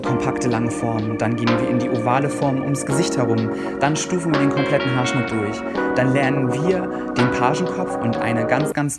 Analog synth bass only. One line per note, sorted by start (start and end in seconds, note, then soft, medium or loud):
0.05 0.95 D#2 loud
1.00 2.38 A#1 loud
2.44 2.86 G1 medium
2.91 3.81 F#1 loud
3.86 5.24 F#1 medium
5.30 5.78 A#1 medium
5.76 6.67 D#2 loud
6.72 8.10 B1 medium
8.14 8.63 D#2 medium
8.62 8.72 G#1 loud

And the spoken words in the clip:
kompakte lange Form, dann gehen wir in die ovale Form ums Gesicht herum, dann stufen wir den kompletten Haarschnitt durch. Dann lernen wir den Pagenkopf und eine ganz, ganz